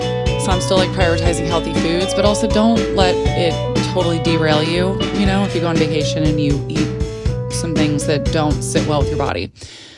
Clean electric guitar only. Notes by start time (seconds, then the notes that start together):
0.01 A3 F#4
0.26 C#4 A4
0.51 D4 B4
1.00 E4 C#5
1.25 C#4 G4
1.50 C#4 A4
1.75 C#4 G4
2.00 B3 G4
2.25 C#4 A4
2.50 D4 B4
2.75 E4 C#5
3.01 C#4 A4
3.25 A3 F#4
3.50 D4 B4
3.75 D4 A4
4.00 F#4 D5
4.25 D4 B4
4.50 D4 B4
5.00 F#4 D5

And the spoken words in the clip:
so I'm still like prioritizing healthy foods, but also don't let it totally derail you. You know, if you go on vacation and you eat some things that don't sit well with your body.